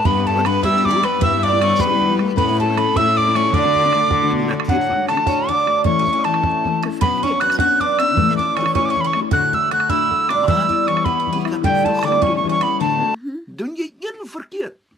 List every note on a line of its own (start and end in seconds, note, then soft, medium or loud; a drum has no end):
0.05 0.59 G2 loud
0.05 0.16 G3 medium
0.05 0.26 B3 medium
0.05 0.16 B3 medium
0.05 0.16 D4 medium
0.05 0.15 G4 medium
0.05 0.25 B4 medium
0.05 0.28 B5 loud
0.05 bodhran medium
0.16 0.37 B3 soft
0.16 0.36 D4 medium
0.16 0.35 G4 soft
0.26 0.44 A3 medium
0.26 0.46 A4 medium
0.26 0.48 A5 medium
0.26 bodhran soft
0.36 0.44 B3 soft
0.36 0.45 D4 soft
0.36 0.45 G4 medium
0.44 0.62 G3 medium
0.44 0.63 B3 medium
0.44 0.62 B3 medium
0.44 0.63 D4 medium
0.44 0.64 G4 medium
0.44 0.66 B4 medium
0.44 0.64 B5 medium
0.44 bodhran medium
0.63 0.74 G3 medium
0.63 1.18 G3 medium
0.63 0.74 B3 medium
0.63 0.74 D4 medium
0.63 0.77 E4 medium
0.63 0.72 G4 medium
0.63 0.85 E5 medium
0.63 0.87 E6 loud
0.63 bodhran medium
0.73 0.94 B3 soft
0.73 0.93 D4 soft
0.73 0.92 G4 soft
0.78 0.89 E4 medium
0.85 1.06 D5 medium
0.85 1.06 D6 medium
0.85 bodhran soft
0.91 1.02 D4 soft
0.91 1.02 E4 medium
0.91 1.03 G4 medium
0.95 1.02 B3 soft
1.02 1.19 G3 medium
1.02 1.20 B3 medium
1.02 1.21 D4 medium
1.02 1.20 G4 medium
1.02 1.25 B4 medium
1.02 1.22 B5 medium
1.02 bodhran medium
1.20 1.75 G2 loud
1.20 1.31 G3 medium
1.20 1.32 B3 medium
1.20 1.43 E4 medium
1.20 1.31 E4 medium
1.20 1.30 G4 medium
1.20 1.46 E5 medium
1.20 1.45 E6 medium
1.20 bodhran medium
1.31 1.52 B3 soft
1.31 1.51 E4 soft
1.31 1.50 G4 medium
1.43 1.60 D4 medium
1.43 1.83 D5 medium
1.43 1.61 D6 medium
1.43 bodhran soft
1.51 1.59 B3 soft
1.51 1.60 E4 soft
1.51 1.60 G4 medium
1.59 1.77 G3 medium
1.59 1.77 B3 medium
1.59 1.79 C#4 medium
1.59 1.78 E4 medium
1.59 1.79 G4 medium
1.59 1.82 C#6 medium
1.59 bodhran medium
1.78 1.89 G3 medium
1.78 2.33 G3 medium
1.78 1.90 B3 medium
1.78 2.16 B3 medium
1.78 1.89 E4 medium
1.78 1.88 G4 medium
1.78 2.20 B4 medium
1.78 2.14 B5 medium
1.78 bodhran medium
1.89 2.10 B3 soft
1.89 2.09 E4 soft
1.89 2.08 G4 medium
2.01 bodhran soft
2.09 2.18 B3 soft
2.09 2.18 E4 medium
2.09 2.19 G4 medium
2.18 2.36 G3 medium
2.18 2.36 B3 medium
2.18 2.36 E4 medium
2.18 2.37 G4 medium
2.18 bodhran soft
2.36 2.47 A2 medium
2.36 2.91 A2 loud
2.36 2.47 A3 medium
2.36 2.59 B3 medium
2.36 2.48 C#4 medium
2.36 2.48 E4 medium
2.36 2.46 A4 medium
2.36 2.61 B4 medium
2.36 2.57 B5 medium
2.36 bodhran medium
2.48 2.69 C#4 soft
2.48 2.68 E4 medium
2.48 2.66 A4 medium
2.59 2.76 A3 medium
2.59 2.97 A4 medium
2.59 2.79 A5 medium
2.59 bodhran soft
2.67 2.77 C#4 soft
2.67 2.77 E4 medium
2.67 2.77 A4 medium
2.77 2.95 A3 medium
2.77 2.94 B3 medium
2.77 2.95 C#4 medium
2.77 2.96 E4 medium
2.77 2.96 A4 medium
2.77 2.98 B5 medium
2.77 bodhran medium
2.95 3.06 A2 medium
2.95 3.49 A2 loud
2.95 3.06 A3 medium
2.95 3.06 C#4 medium
2.95 3.33 E4 medium
2.95 3.06 E4 medium
2.95 3.04 A4 medium
2.95 3.19 E5 medium
2.95 3.19 E6 medium
2.95 bodhran medium
3.06 3.27 C#4 soft
3.06 3.26 E4 soft
3.06 3.25 A4 soft
3.17 3.53 D5 medium
3.17 3.37 D6 medium
3.17 bodhran soft
3.26 3.34 C#4 soft
3.26 3.35 E4 soft
3.26 3.35 A4 medium
3.35 3.53 A3 medium
3.35 3.53 C#4 medium
3.35 3.54 C#4 medium
3.35 3.53 E4 medium
3.35 3.54 A4 medium
3.35 3.56 C#6 medium
3.35 bodhran soft
3.52 3.63 D2 medium
3.52 3.64 A2 medium
3.52 4.07 D3 medium
3.52 3.64 D3 medium
3.52 3.63 A3 medium
3.52 3.64 D4 medium
3.52 4.29 D4 medium
3.52 3.62 F#4 medium
3.52 4.29 D5 medium
3.52 4.33 D6 loud
3.52 bodhran medium
3.63 3.85 D3 soft
3.63 3.83 A3 soft
3.63 3.84 D4 medium
3.63 3.82 F#4 medium
3.75 bodhran soft
3.83 3.92 D3 soft
3.83 3.93 A3 soft
3.83 3.93 D4 soft
3.83 3.92 F#4 medium
3.93 4.10 D3 medium
3.93 4.11 A3 medium
3.93 4.11 D4 medium
3.93 4.11 F#4 medium
3.93 bodhran medium
4.10 4.22 D2 medium
4.10 4.22 A2 medium
4.10 4.65 D3 loud
4.10 4.22 D3 medium
4.10 4.21 A3 medium
4.10 4.22 D4 medium
4.10 4.21 F#4 medium
4.10 bodhran medium
4.22 4.43 D3 soft
4.22 4.41 A3 medium
4.22 4.42 D4 soft
4.22 4.40 F#4 medium
4.32 bodhran soft
4.42 4.49 D3 soft
4.42 4.51 A3 medium
4.42 4.50 D4 soft
4.42 4.51 F#4 medium
4.51 4.69 D3 medium
4.51 4.69 A3 medium
4.51 4.69 D4 medium
4.51 4.70 F#4 medium
4.51 bodhran medium
4.60 bodhran medium
4.68 4.90 D2 medium
4.68 4.91 A2 medium
4.68 4.91 D3 medium
4.68 5.06 F#3 medium
4.68 4.90 A3 medium
4.68 4.91 D4 medium
4.68 4.89 F#4 medium
4.68 5.06 F#5 medium
4.68 bodhran medium
4.90 5.07 D3 soft
4.90 5.09 A3 soft
4.90 5.08 D4 soft
4.90 5.09 F#4 soft
4.90 bodhran soft
5.08 5.27 D3 medium
5.08 5.26 A3 medium
5.08 5.27 D4 medium
5.08 5.26 F#4 medium
5.08 5.50 A5 medium
5.08 bodhran medium
5.17 bodhran soft
5.27 5.49 D2 soft
5.27 5.49 A2 soft
5.27 5.47 D3 medium
5.27 5.49 A3 medium
5.27 5.47 C#4 medium
5.27 5.48 D4 soft
5.27 5.49 F#4 medium
5.27 bodhran medium
5.48 5.67 D3 soft
5.48 5.86 D4 medium
5.48 5.67 D4 medium
5.48 5.65 F#4 medium
5.48 5.85 D6 loud
5.48 bodhran soft
5.66 5.84 D3 soft
5.66 5.84 A3 soft
5.66 5.85 D4 soft
5.66 5.85 F#4 medium
5.66 bodhran medium
5.84 6.06 A2 medium
5.84 6.06 E3 medium
5.84 6.06 A3 medium
5.84 5.98 C#4 medium
5.84 6.06 C#4 medium
5.84 6.05 E4 medium
5.84 6.26 C#6 medium
5.84 bodhran medium
5.99 6.12 C#4 medium
6.06 6.25 A3 soft
6.06 6.25 C#4 soft
6.06 6.24 E4 medium
6.06 bodhran soft
6.13 6.24 C#4 medium
6.24 6.43 E3 medium
6.24 6.78 A3 medium
6.24 6.43 A3 medium
6.24 6.43 C#4 medium
6.24 6.42 E4 medium
6.24 6.82 A5 medium
6.24 bodhran medium
6.34 bodhran medium
6.43 6.65 A2 soft
6.43 6.63 E3 soft
6.43 6.64 A3 medium
6.43 6.65 C#4 soft
6.43 6.64 E4 medium
6.43 bodhran medium
6.64 6.83 E3 soft
6.64 6.83 A3 medium
6.64 6.83 C#4 soft
6.64 6.82 E4 medium
6.64 bodhran soft
6.83 7.02 A3 soft
6.83 7.01 C#4 medium
6.83 7.01 E4 medium
6.83 bodhran medium
7.01 7.22 B2 medium
7.01 7.23 F#3 medium
7.01 7.22 B3 loud
7.01 7.23 B3 medium
7.01 7.23 C#4 medium
7.01 7.22 D4 medium
7.01 7.18 B5 loud
7.01 bodhran medium
7.18 7.25 B5 medium
7.23 7.42 B3 soft
7.23 7.40 C#4 medium
7.23 7.41 C#4 soft
7.23 7.41 D4 medium
7.23 7.42 C#6 medium
7.23 bodhran soft
7.40 7.59 F#3 medium
7.40 7.59 B3 medium
7.40 7.59 C#4 medium
7.40 7.58 D4 medium
7.40 7.59 F#4 medium
7.40 7.58 F#6 medium
7.40 bodhran medium
7.50 bodhran medium
7.59 7.81 B2 soft
7.59 7.80 F#3 soft
7.59 7.81 B3 soft
7.59 7.81 C#4 medium
7.59 7.81 D4 medium
7.59 7.79 F#4 loud
7.59 7.82 F#6 medium
7.59 bodhran medium
7.80 7.99 F#3 soft
7.80 7.99 B3 medium
7.80 7.99 C#4 medium
7.80 7.99 D4 medium
7.80 7.98 D4 soft
7.80 8.00 D6 medium
7.80 bodhran soft
7.99 8.17 B3 soft
7.99 8.17 C#4 soft
7.99 8.17 D4 soft
7.99 8.36 E4 medium
7.99 8.36 E6 loud
7.99 bodhran medium
8.17 8.38 A2 medium
8.17 8.38 E3 medium
8.17 8.38 A3 medium
8.17 8.39 C#4 medium
8.17 8.37 E4 medium
8.17 bodhran medium
8.37 8.57 C#4 soft
8.37 8.56 D4 medium
8.37 8.57 E4 soft
8.37 8.57 D6 medium
8.37 bodhran soft
8.41 8.56 A3 soft
8.55 8.74 E3 medium
8.55 8.74 A3 medium
8.55 8.73 C#4 medium
8.55 8.73 E4 medium
8.55 8.74 C#6 medium
8.55 bodhran medium
8.66 bodhran medium
8.74 8.96 A2 soft
8.74 8.94 E3 medium
8.74 8.95 A3 medium
8.74 8.96 C#4 soft
8.74 8.89 C#4 medium
8.74 8.96 E4 medium
8.74 8.87 C#6 medium
8.74 bodhran medium
8.85 8.92 D6 medium
8.90 9.03 C#4 medium
8.90 9.02 C#6 medium
8.96 9.14 E3 medium
8.96 9.15 A3 soft
8.96 9.14 C#4 medium
8.96 9.12 E4 soft
8.96 bodhran soft
9.01 9.17 C#4 medium
9.01 9.08 B5 medium
9.07 9.20 C#6 medium
9.13 9.31 A3 soft
9.13 9.33 C#4 soft
9.13 9.32 E4 soft
9.13 bodhran medium
9.31 9.54 D2 medium
9.31 9.54 A2 medium
9.31 9.54 D3 medium
9.31 9.53 A3 medium
9.31 9.52 D4 medium
9.31 9.52 F#4 medium
9.31 9.51 F#4 medium
9.31 9.56 F#6 loud
9.31 bodhran medium
9.53 9.70 D3 soft
9.53 9.71 A3 soft
9.53 9.71 D4 soft
9.53 9.71 E4 medium
9.53 9.71 F#4 medium
9.53 9.72 E6 medium
9.53 bodhran soft
9.71 9.90 D3 medium
9.71 9.89 A3 medium
9.71 9.89 D4 medium
9.71 9.89 F#4 medium
9.71 9.91 F#6 medium
9.71 bodhran medium
9.80 bodhran medium
9.89 10.12 D2 soft
9.89 10.12 A2 soft
9.89 10.09 D3 soft
9.89 10.10 A3 soft
9.89 10.11 D4 medium
9.89 10.27 E4 medium
9.89 10.11 F#4 medium
9.89 10.30 E6 medium
9.89 bodhran medium
10.10 10.29 D3 soft
10.10 10.29 A3 soft
10.10 10.28 D4 medium
10.10 10.28 F#4 medium
10.10 bodhran soft
10.29 10.47 D3 soft
10.29 10.48 A3 soft
10.29 10.48 D4 soft
10.29 10.47 D4 medium
10.29 10.48 F#4 soft
10.29 10.47 D6 medium
10.29 bodhran medium
10.47 10.69 E3 medium
10.47 10.69 G3 medium
10.47 10.69 B3 medium
10.47 10.69 E4 medium
10.47 10.68 E4 medium
10.47 10.89 E6 medium
10.47 bodhran medium
10.69 10.87 G3 soft
10.69 10.87 B3 soft
10.69 10.86 D4 medium
10.69 10.88 E4 medium
10.69 bodhran soft
10.87 11.06 E3 medium
10.87 11.05 G3 medium
10.87 11.05 B3 medium
10.87 11.05 C#4 medium
10.87 11.04 E4 medium
10.87 11.06 C#6 medium
10.87 bodhran medium
10.97 bodhran medium
11.05 11.26 E3 soft
11.05 11.27 G3 soft
11.05 11.18 B3 medium
11.05 11.27 B3 medium
11.05 11.27 E4 medium
11.05 11.38 B5 medium
11.05 bodhran medium
11.20 11.31 B3 medium
11.27 11.45 E3 soft
11.27 11.46 G3 medium
11.27 11.45 B3 medium
11.27 11.44 E4 medium
11.27 bodhran soft
11.33 11.44 B3 medium
11.45 11.63 G3 soft
11.45 11.64 B3 soft
11.45 11.64 E4 medium
11.45 bodhran soft
11.63 11.85 A2 medium
11.63 11.85 D3 medium
11.63 11.86 G3 medium
11.63 11.85 G3 medium
11.63 11.85 A3 medium
11.63 11.84 E4 medium
11.63 11.86 G5 medium
11.63 bodhran medium
11.85 12.02 A3 medium
11.85 12.03 A3 soft
11.85 12.03 E4 soft
11.85 12.06 A5 medium
11.85 bodhran soft
12.03 12.21 D3 medium
12.03 12.21 G3 medium
12.03 12.21 A3 medium
12.03 12.20 D4 medium
12.03 12.20 E4 medium
12.03 12.24 D6 medium
12.03 bodhran medium
12.12 bodhran soft
12.21 12.43 A2 soft
12.21 12.42 E3 medium
12.21 12.43 G3 medium
12.21 12.43 C#4 medium
12.21 12.35 C#4 medium
12.21 12.43 E4 medium
12.21 12.36 C#6 medium
12.21 bodhran medium
12.36 12.49 C#6 medium
12.43 12.61 E3 medium
12.43 12.62 G3 medium
12.43 12.61 C#4 medium
12.43 12.60 E4 medium
12.43 bodhran soft
12.49 12.61 C#4 medium
12.49 12.64 C#6 medium
12.61 12.80 G3 soft
12.61 12.78 B3 medium
12.61 12.80 C#4 soft
12.61 12.80 E4 soft
12.61 12.80 B5 medium
12.61 bodhran medium
12.79 13.01 D2 medium
12.79 13.01 A2 medium
12.79 13.01 D3 medium
12.79 13.01 A3 medium
12.79 13.15 A3 medium
12.79 13.01 D4 medium
12.79 13.00 F#4 medium
12.79 13.15 A5 medium
13.01 13.15 D3 soft
13.01 13.15 A3 soft
13.01 13.15 D4 soft
13.01 13.15 F#4 soft